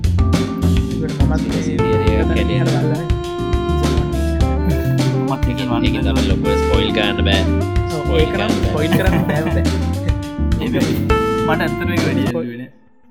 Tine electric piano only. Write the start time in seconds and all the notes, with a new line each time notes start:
0.18 F3 A3 C4 C#4 G4
0.47 F3 A3 C4 C#4 G4
1.20 F3 A3 C4 C#4 D#4
1.64 F3 A3 C4 C#4 F4
2.07 F3 A3 C4 D4 E4
2.51 F3 A3 C4 D4 E4
2.80 F3 A3 C4 D4 G4
2.94 D4 F4
3.38 F3 A3 C4 D4 G4
3.81 F3 A3 C4 D4 F4
4.39 F3 A3 C4 D4 G4
4.84 F3 A3 C4 D4 E4
5.13 F3 A3 C4 D4 G4
5.27 D4 E4
5.71 F3 A3 C4 D4 E4
6.15 F3 A3 C4 D4 G4
6.72 F3 A3 B3 D4 E4
7.16 F3 A3 B3 D4 G4
7.46 F3 A3 B3 D4 G4
7.60 D4 E4
8.04 F3 A3 B3 D4 E5
8.48 F3 A3 B3 D4 E4
9.06 F3 A3 B3 D4 E4
9.50 F3 A3 B3 D4 E4
9.79 F3 A3 B3 D4 E4
10.37 F3 A3 B3 D4 E4
10.81 F3 A3 B3 D4 E4
11.10 G3 A3 B3 C4 E4
11.83 G3 A3 B3 C4 E4
12.12 G3 A3 B3 C4 D4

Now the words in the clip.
ඒකට මමත් මේ හර බල්ලන සීසන් වන්නේ හට මත් වන්න ලොක ස්පොයිල් කරන්න බෑ. ඒකනම් ස්පොයිල් කරන්න බෑමද ඒක මට ඇත්තර එක වැඩිය